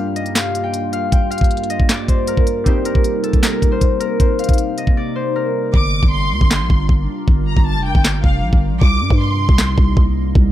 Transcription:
Already playing: ambient pad G2 G3 A#3 F4, synth keys G3 A#3 D4 F4 G4, harp A#4 C5 D5 F5 G5
0.16 harp D#5, closed hi-hat
0.26 closed hi-hat
0.35 harp F5, snare, clap, closed hi-hat
0.55 closed hi-hat
0.64 harp G5
0.74 closed hi-hat
0.93 harp F5, closed hi-hat
1.12 harp G5, kick, closed hi-hat
1.31 harp F5, closed hi-hat
1.38 kick, closed hi-hat
1.44 closed hi-hat
1.51 closed hi-hat
1.57 closed hi-hat
1.64 closed hi-hat
1.70 harp D#5, closed hi-hat
1.80 kick
1.89 harp D5, snare, clap, closed hi-hat
2.08 harp C5, kick, closed hi-hat
2.27 harp A#4, closed hi-hat
2.37 kick
2.47 closed hi-hat
2.64 ambient pad C3 D#4, synth keys G3 A#3 C4 D#4, harp C5, kick, closed hi-hat
2.68 synth keys G4
2.85 harp A#4, closed hi-hat
2.95 kick
3.04 closed hi-hat
3.24 harp A4, closed hi-hat
3.33 kick, closed hi-hat
3.43 harp A#4, snare, clap, closed hi-hat
3.62 kick, closed hi-hat
3.72 harp C5
3.81 kick, closed hi-hat
4.00 harp A#4, closed hi-hat
4.20 harp C5, kick, closed hi-hat
4.39 harp F5, closed hi-hat
4.44 closed hi-hat
4.49 kick, closed hi-hat
4.54 closed hi-hat
4.58 closed hi-hat
4.78 harp D#5, closed hi-hat
4.87 kick
4.97 harp D5
5.16 harp C5
5.36 harp A#4
5.74 808-style bass G1, ambient pad G3 D4 F4 A#4, violin section D6, kick
6.03 808-style bass G1, kick
6.12 violin section C6
6.31 808-style bass D2
6.41 808-style bass G1, kick
6.51 snare, clap
6.60 808-style bass A#1
6.70 808-style bass G1, kick
6.89 808-style bass G1, kick
7.28 808-style bass G1, kick
7.47 violin section A#5
7.57 808-style bass G1, kick
7.66 violin section A5
7.76 808-style bass F1
7.85 violin section G5
7.95 808-style bass G1, kick
8.05 snare, clap
8.24 808-style bass F1, violin section F5, kick
8.43 808-style bass A#1
8.53 808-style bass G1, kick
8.72 808-style bass A#1
8.81 808-style bass C2, ambient pad C3 A#3 D#4, violin section D6, kick
9.01 808-style bass G2
9.10 808-style bass G2, kick
9.20 violin section C6
9.49 808-style bass C2, kick
9.58 snare, clap
9.78 808-style bass C2, kick
9.97 808-style bass C2, kick
10.35 808-style bass C2, kick

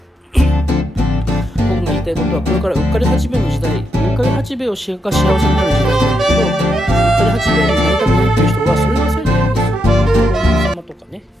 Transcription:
0.37 upright bass D2, steel-string acoustic guitar D3 F3 C4 D4 A4
0.68 steel-string acoustic guitar D3 F3 C4 D4 A4
0.96 upright bass A1, steel-string acoustic guitar D3 F3 C4 D4 A4
1.27 steel-string acoustic guitar D3 F3 C4 D4 A4
1.55 upright bass G1, steel-string acoustic guitar D3 F3 A#3 D4 G4
1.87 steel-string acoustic guitar D3 F3 A#3 D4 G4
2.15 upright bass D2, steel-string acoustic guitar D3 F3 A#3 D4 G4
2.46 steel-string acoustic guitar D3 F3 A#3 D4 G4
2.75 upright bass D2, steel-string acoustic guitar D3 F3 C4 D4 A4
3.03 steel-string acoustic guitar D3 F3 C4 D4 A4
3.34 upright bass A1, steel-string acoustic guitar D3 F3 C4 D4 A4
3.64 steel-string acoustic guitar D3 F3 C4 D4 A4
3.94 upright bass A1, steel-string acoustic guitar E3 G3 C#4 E4 A4
4.24 steel-string acoustic guitar E3 G3 C#4 E4 A4
5.11 upright bass D2, steel-string acoustic guitar D3 F3 C4 D4 A4, accordion G4, violin C5
5.29 violin A4
5.41 steel-string acoustic guitar D3 F3 C4 D4 A4
5.58 violin D5
5.70 upright bass A1, steel-string acoustic guitar D3 F3 C4 D4 A4
5.87 violin C5
6.00 steel-string acoustic guitar D3 F3 C4 D4 A4
6.19 violin D5
6.29 upright bass D2, steel-string acoustic guitar D3 F3 C4 D4 A4
6.60 steel-string acoustic guitar D3 F3 C4 D4 A4
6.72 violin D#5
6.78 violin E5
6.88 upright bass A1, steel-string acoustic guitar D3 F3 C4 D4 A4, violin F5
7.18 steel-string acoustic guitar D3 F3 C4 D4 A4
7.39 violin E5
7.45 upright bass D2, steel-string acoustic guitar D3 F3 C4 D4 A4, accordion A4
7.68 violin D5
7.78 steel-string acoustic guitar D3 F3 C4 D4 A4
7.99 violin C5
8.06 upright bass A1, steel-string acoustic guitar D3 F3 C4 D4 A4
8.12 violin A4
8.37 steel-string acoustic guitar D3 F3 C4 D4 A4
8.66 upright bass D2, steel-string acoustic guitar D3 F3 C4 D4 A4
8.96 steel-string acoustic guitar D3 F3 C4 D4 A4
9.25 upright bass A1, steel-string acoustic guitar D3 F3 C4 D4 A4, accordion C5
9.55 steel-string acoustic guitar D3 F3 C4 D4 A4, accordion A4
9.73 accordion G4
9.84 upright bass G1, steel-string acoustic guitar D3 F3 A#3 D4 G4, accordion F4
9.88 violin D5
10.06 violin A#4
10.14 steel-string acoustic guitar D3 F3 A#3 D4 G4
10.34 violin E5
10.43 upright bass D2, steel-string acoustic guitar D3 F3 A#3 D4 G4
10.65 violin D5

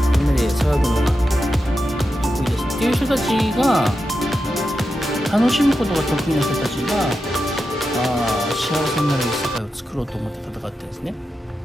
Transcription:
Already playing: analog synth pad D2 D3 A3 F4, felt piano F3 A3 D4 F4, supersaw synth D4 F4 D5, synth bell C6, riser
0.03 closed hi-hat, shaker
0.14 felt piano F3 A3 D4 F4, supersaw synth D4 F4 A4, kick, snare, closed hi-hat, shaker
0.26 closed hi-hat, shaker
0.37 felt piano F3 A3 D4 F4, open hi-hat, shaker
0.49 closed hi-hat, shaker
0.61 supersaw synth D4 F4 A4, kick, snare, closed hi-hat, shaker
0.72 felt piano F3 A3 D4 F4, synth bell A5, closed hi-hat, shaker
0.84 synth bell C6, open hi-hat, shaker
0.96 supersaw synth D4 F4 A4, closed hi-hat, shaker
1.07 felt piano F3 A3 D4 F4, analog synth pad G3, kick, snare, closed hi-hat, shaker
1.19 closed hi-hat, shaker
1.31 supersaw synth D4 F4 G4, open hi-hat, shaker
1.42 felt piano F3 A3 D4 F4, closed hi-hat, shaker
1.54 kick, snare, closed hi-hat, shaker
1.65 felt piano F3 A3 D4 F4, supersaw synth D4 F4 D5, closed hi-hat
1.77 synth bell D6, open hi-hat, shaker
1.89 closed hi-hat, shaker
2.00 felt piano F3 A3 D4 F4, supersaw synth D4 A4, kick, snare, closed hi-hat, shaker
2.12 closed hi-hat, shaker
2.23 felt piano F3 A3 D4 F4, synth bell A5, open hi-hat, shaker
2.35 closed hi-hat, shaker
2.47 supersaw synth D4 F4 A4, kick, snare, closed hi-hat, shaker
2.58 felt piano F3 A3 D4 F4, synth bell C6, closed hi-hat, shaker
2.70 open hi-hat, shaker
2.82 supersaw synth D4 F4 A4, closed hi-hat, shaker
2.93 felt piano F3 A3 D4 F4, kick, snare, closed hi-hat, shaker
3.05 closed hi-hat, shaker
3.17 supersaw synth D4 F4 G4, open hi-hat, shaker
3.28 felt piano F3 A3 D4 F4, synth bell A5, closed hi-hat, shaker
3.40 kick, snare, closed hi-hat, shaker
3.51 felt piano F3 A3 D4 F4, supersaw synth D4 F4 D5, closed hi-hat, shaker
3.63 open hi-hat, shaker
3.75 closed hi-hat, shaker
3.86 felt piano F3 A3 D4 F4, supersaw synth D4 A4, kick, snare, closed hi-hat, shaker
3.98 closed hi-hat, shaker
4.10 synth bell C6, open hi-hat, shaker
4.21 felt piano F3 A3 D4 G4, supersaw synth D4 F4 D5, closed hi-hat, shaker
4.33 synth bell C6, kick, snare, closed hi-hat, shaker
4.44 felt piano F3 A3 D4 F4, supersaw synth D4 F4 C5, closed hi-hat, shaker
4.56 felt piano F3 A3 D4 G4, open hi-hat, shaker
4.68 closed hi-hat, shaker
4.79 analog synth pad G2 A#3 G4, felt piano G3 A#3 D4 G4, supersaw synth D4 G4 A#4, kick, snare, closed hi-hat, shaker
4.91 closed hi-hat, shaker
5.03 supersaw synth D4 G4 A4, snare, open hi-hat, shaker
5.14 felt piano G3 A#3 D4 G4, closed hi-hat, shaker
5.26 kick, snare, closed hi-hat, shaker
5.37 felt piano G3 A#3 D4 G4, supersaw synth D4 G4 D5, closed hi-hat
5.49 synth bell D6, snare, open hi-hat, shaker
5.61 closed hi-hat, shaker
5.72 felt piano G3 A#3 D4 G4, supersaw synth D4 A#4, kick, snare, closed hi-hat, shaker
5.84 closed hi-hat, shaker
5.96 supersaw synth D4 G4 A4, snare, open hi-hat, shaker
6.07 felt piano G3 A#3 D4 G4, closed hi-hat, shaker
6.19 kick, snare, closed hi-hat, shaker
6.30 felt piano G3 A#3 D4 G4, supersaw synth D4 G4 D5, closed hi-hat, shaker
6.42 synth bell D6, snare, open hi-hat, shaker
6.54 closed hi-hat, shaker
6.65 felt piano G3 A#3 D4 G4, supersaw synth D4 A#4, kick, snare, closed hi-hat, shaker
6.77 closed hi-hat, shaker
6.89 supersaw synth D4 G4 A4, snare, open hi-hat, shaker
7.00 felt piano G3 A#3 D4 G4, closed hi-hat, shaker
7.12 kick, snare, closed hi-hat, shaker
7.23 felt piano G3 A#3 D4 G4, supersaw synth D4 G4 D5, closed hi-hat
7.35 synth bell D6, snare, open hi-hat, shaker
7.47 closed hi-hat, shaker
7.58 felt piano G3 A#3 D4 G4, supersaw synth D4 G4, kick, snare, closed hi-hat, shaker
7.70 closed hi-hat, shaker
7.82 supersaw synth D4 G4 A4, snare, open hi-hat, shaker
7.93 felt piano G3 A#3 D4 G4, closed hi-hat, shaker
8.05 kick, snare, closed hi-hat, shaker
8.16 felt piano G3 A#3 D4 G4, supersaw synth D4 G4 D5, closed hi-hat, shaker
8.28 synth bell D6, snare, open hi-hat, shaker
8.40 closed hi-hat, shaker
8.51 analog synth pad F2 F3 C4 A4, felt piano G3 A3 D4 G4, supersaw synth G4, synth bell D6, kick, snare, closed hi-hat, shaker
8.63 snare, closed hi-hat, shaker
8.75 supersaw synth D4 G4 A4, snare, open hi-hat, shaker
8.86 felt piano G3 A3 D4 G4, snare, closed hi-hat, shaker
8.97 felt piano G3 A3 D4 G4, supersaw synth D4 G4 A4, synth bell D6, kick, snare, closed hi-hat, shaker
9.10 snare, closed hi-hat
9.21 supersaw synth D4 G4 A4, snare, open hi-hat, shaker
9.32 felt piano G3 A3 D4 G4, snare, closed hi-hat, shaker
9.44 felt piano G3 A3 D4 G4, supersaw synth D4 G4 A4, synth bell D6, kick, snare, closed hi-hat, shaker

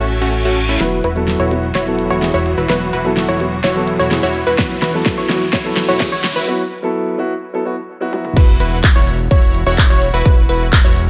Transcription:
Already playing: analog synth bass A1, grand piano E3 A3 C#4 E4, supersaw synth A3 C#4 F#4, string section A4 C#5 E5 C#6, reverse cymbal
0.22 supersaw synth A3 C#4 F#4
0.45 supersaw synth A3 C#4 F#4
0.69 supersaw synth A3 C#4 E4
0.80 analog synth bass E1, string section E3 F#3 B3 F#4, grand piano F#3 B3 E4 F#4, supersaw synth E4 F#4 B4, synth pluck B4, snare, closed hi-hat, riser
0.92 closed hi-hat
1.04 analog synth bass E1, supersaw synth E4 F#4 B4, synth pluck B4, open hi-hat
1.15 grand piano F#3 B3 E4 A4, closed hi-hat
1.28 snare, closed hi-hat
1.40 analog synth bass E1, supersaw synth E4 F#4 C#5, synth pluck C#5, closed hi-hat
1.51 grand piano F#3 B3 E4 F#4, open hi-hat
1.63 closed hi-hat
1.75 analog synth bass E1, supersaw synth E4 F#4 C#5, synth pluck C#5, snare, closed hi-hat
1.86 grand piano F#3 B3 E4 A4, closed hi-hat
1.99 open hi-hat
2.10 analog synth bass E1, supersaw synth E4 F#4 C#5, synth pluck C#5, closed hi-hat
2.22 grand piano F#3 B3 E4 G#4, snare, closed hi-hat
2.34 analog synth bass E1, supersaw synth E4 F#4 C#5, synth pluck C#5, closed hi-hat
2.46 open hi-hat
2.58 analog synth bass E1, supersaw synth E4 F#4 B4, synth pluck B4, closed hi-hat
2.69 analog synth bass E1, grand piano F#3 B3 E4 F#4, supersaw synth E4 F#4 B4, synth pluck B4, snare, closed hi-hat
2.81 closed hi-hat
2.93 analog synth bass E1, supersaw synth E4 F#4 B4, synth pluck B4, open hi-hat
3.04 grand piano F#3 B3 E4 A4, closed hi-hat
3.17 snare, closed hi-hat
3.29 analog synth bass E1, supersaw synth E4 F#4 C#5, synth pluck C#5, closed hi-hat
3.40 grand piano F#3 B3 E4 F#4, open hi-hat
3.52 closed hi-hat
3.64 analog synth bass E1, supersaw synth E4 F#4 C#5, synth pluck C#5, snare, closed hi-hat
3.75 grand piano F#3 B3 E4 A4, closed hi-hat
3.88 open hi-hat
3.99 analog synth bass E1, supersaw synth E4 F#4 C#5, synth pluck C#5, closed hi-hat
4.11 grand piano F#3 B3 E4 G#4, snare, closed hi-hat
4.23 analog synth bass E1, supersaw synth E4 F#4 C#5, synth pluck C#5, closed hi-hat
4.35 open hi-hat
4.47 analog synth bass E1, supersaw synth E4 F#4 B4, synth pluck B4, closed hi-hat
4.58 analog synth bass E1, grand piano F#3 B3 E4 F#4, supersaw synth E4 F#4 B4, synth pluck B4, kick, snare, closed hi-hat
4.70 closed hi-hat
4.82 analog synth bass E1, supersaw synth E4 F#4 B4, synth pluck B4, snare, open hi-hat
4.94 grand piano F#3 B3 E4 A4, closed hi-hat
5.06 kick, snare, closed hi-hat
5.18 analog synth bass E1, supersaw synth E4 F#4 C#5, synth pluck C#5, closed hi-hat
5.29 grand piano F#3 B3 E4 F#4, snare, open hi-hat
5.41 closed hi-hat
5.53 analog synth bass E1, supersaw synth E4 F#4 C#5, synth pluck C#5, kick, snare, closed hi-hat
5.64 grand piano F#3 B3 E4 A4, closed hi-hat
5.77 snare, open hi-hat
5.88 analog synth bass E1, supersaw synth E4 F#4 C#5, synth pluck C#5, closed hi-hat
6.00 grand piano F#3 B3 E4 G#4, kick, snare, closed hi-hat
6.12 analog synth bass E1, supersaw synth E4 F#4 C#5, synth pluck C#5, closed hi-hat
6.24 snare, open hi-hat
6.36 analog synth bass E1, supersaw synth E4 F#4 B4, synth pluck B4, closed hi-hat
6.47 grand piano F#3 B3 E4 F#4
6.82 grand piano F#3 B3 E4 A4
7.18 grand piano F#3 B3 E4 F#4
7.53 grand piano F#3 B3 E4 A4
7.65 grand piano F#3 B3 E4 F#4
8.00 grand piano F#3 B3 E4 F#4
8.12 grand piano F#3 B3 E4 F#4, high tom
8.25 mid tom
8.37 analog synth bass E1, supersaw synth E4 F#4 B4, synth pluck B4, kick, closed hi-hat, crash, impact
8.48 closed hi-hat
8.60 analog synth bass E1, supersaw synth E4 F#4 B4, synth pluck B4, open hi-hat
8.72 closed hi-hat
8.84 kick, clap, closed hi-hat
8.96 analog synth bass E1, supersaw synth E4 F#4 C#5, synth pluck C#5, closed hi-hat
9.07 open hi-hat
9.19 closed hi-hat
9.31 analog synth bass E1, supersaw synth E4 F#4 C#5, synth pluck C#5, kick, closed hi-hat
9.43 closed hi-hat
9.55 open hi-hat
9.66 analog synth bass E1, supersaw synth E4 F#4 C#5, synth pluck C#5, closed hi-hat
9.78 kick, clap, closed hi-hat
9.90 analog synth bass E1, supersaw synth E4 F#4 C#5, synth pluck C#5, closed hi-hat
10.02 open hi-hat
10.14 analog synth bass E1, supersaw synth E4 F#4 B4, synth pluck B4, closed hi-hat
10.25 analog synth bass E1, supersaw synth E4 F#4 B4, synth pluck B4, kick, closed hi-hat
10.37 closed hi-hat
10.49 analog synth bass E1, supersaw synth E4 F#4 B4, synth pluck B4, open hi-hat
10.61 closed hi-hat
10.73 kick, clap, closed hi-hat
10.85 analog synth bass E1, supersaw synth E4 F#4 C#5, synth pluck C#5, closed hi-hat
10.96 open hi-hat

